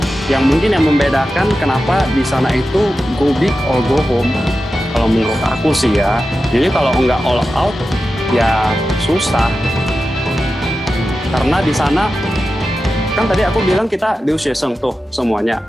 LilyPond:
<<
  \new Staff \with { instrumentName = "Clean electric guitar" } { \time 4/4 \key g \major \tempo 4 = 122 r8 g'16 a'8. c''8 d''8 b'8 a'8 a'8 | g'2 r4 d''8 b'8 | d''8 e''4 fis''4 g''8 e''8 d''8 | d''8 e''4 d''2 r8 |
r8 g'16 a'8. c''4 d''8 e''8 e''8~ | e''8 e''8 fis''8 g''8 fis''4. r8 | r8 g'16 a'8. c''4 d''4 c''8 | }
  \new Staff \with { instrumentName = "Distorted electric guitar" } { \time 4/4 \key g \major r1 | r1 | r1 | r1 |
<g a d' g'>8 <g a d' g'>8 <g a d' g'>8 <g a d' g'>8 <g a d' g'>8 <g a d' g'>8 <g a d' g'>8 <g a d' g'>8 | <c e g e' g'>8 <c e g e' g'>8 <c e g e' g'>8 <c e g e' g'>8 <b, fis b d' fis'>8 <b, fis b d' fis'>8 <b, fis b d' fis'>8 <b, fis b d' fis'>8 | <g a d' g'>8 <g a d' g'>8 <g a d' g'>8 <g a d' g'>8 <g a d' g'>8 <g a d' g'>8 <g a d' g'>8 <g a d' g'>8 | }
  \new Staff \with { instrumentName = "Overdriven electric guitar" } { \time 4/4 \key g \major <g a d' g'>8 <g a d' g'>8 <g a d' g'>8 <g a d' g'>8 <g a d' g'>8 <g a d' g'>8 <g a d' g'>8 <g a d' g'>8 | <c e g e' g'>8 <c e g e' g'>8 <c e g e' g'>8 <c e g e' g'>8 <b, fis b d' fis'>8 <b, fis b d' fis'>8 <b, fis b d' fis'>8 <b, fis b d' fis'>8 | <g a d' g'>8 <g a d' g'>8 <g a d' g'>8 <g a d' g'>8 <g a d' g'>8 <g a d' g'>8 <g a d' g'>8 <g a d' g'>8 | <c e g e' g'>8 <c e g e' g'>8 <c e g e' g'>8 <c e g e' g'>8 <b, fis b d' fis'>8 <b, fis b d' fis'>8 <b, fis b d' fis'>8 <b, fis b d' fis'>8 |
<g a d' g'>8 <g a d' g'>8 <g a d' g'>8 <g a d' g'>8 <g a d' g'>8 <g a d' g'>8 <g a d' g'>8 <g a d' g'>8 | <c e g e' g'>8 <c e g e' g'>8 <c e g e' g'>8 <c e g e' g'>8 <b, fis b d' fis'>8 <b, fis b d' fis'>8 <b, fis b d' fis'>8 <b, fis b d' fis'>8 | <g a d' g'>8 <g a d' g'>8 <g a d' g'>8 <g a d' g'>8 <g a d' g'>8 <g a d' g'>8 <g a d' g'>8 <g a d' g'>8 | }
  \new Staff \with { instrumentName = "Picked electric bass" } { \clef bass \time 4/4 \key g \major g,,8. g,8 r16 g,,16 r16 a,,8 r16 a,,8. b,,8 | c,8. c8 r16 c,16 r16 b,,8 r16 d,8. a,,8 | g,,8. g,8 r16 g,,16 r16 a,,8 r16 a,,8. e,,8 | c,8. c8 r16 c,16 r16 b,,8 r16 d,8. aes,,8 |
g,,8. g,8 r16 g,,16 r16 a,,8 r16 a,,8. e,,8 | c,8. c8 r16 c,16 r16 b,,8 r16 d,8. a,,8 | g,,8. g,8 r16 g,,16 r16 a,,8 r16 a,,8. b,,8 | }
  \new DrumStaff \with { instrumentName = "Drums" } \drummode { \time 4/4 <cymc bd tomfh>8. tomfh16 bd8 tomfh8 <bd tomfh>8. tomfh16 <bd tomfh>8 toml16 <tomfh toml>16 | <bd tomfh>8. tomfh16 bd8 tomfh8 <bd tomfh>8. tomfh16 <bd tomfh>8 toml16 <tomfh toml>16 | <bd tomfh>8. tomfh16 bd8 tomfh8 <bd tomfh>8. tomfh16 <bd tomfh>8 toml16 <tomfh toml>16 | <bd tomfh>16 toml8 tomfh16 bd8 tomfh8 <bd tomfh>8 tomfh16 tomfh16 <bd sn tomfh>16 tomfh8 <tomfh toml>16 |
<bd tomfh>8. tomfh16 bd8 tomfh8 <bd tomfh>8. tomfh16 <bd tomfh>8 toml16 <tomfh toml>16 | <bd tomfh>8. tomfh16 bd8 tomfh8 <bd tomfh>8. tomfh16 <bd tomfh>8 toml16 <tomfh toml>16 | <bd tomfh>8. tomfh16 bd8 tomfh8 <bd tomfh>8. tomfh16 <bd tomfh>8 toml16 <tomfh toml>16 | }
>>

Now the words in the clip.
yang mungkin yang membedakan kenapa di sana itu go big or go home. Kalau menurut aku sih ya. Jadi kalau nggak all out, ya susah karena di sana kan tadi aku bilang kita Liu Xieseng tuh semuanya.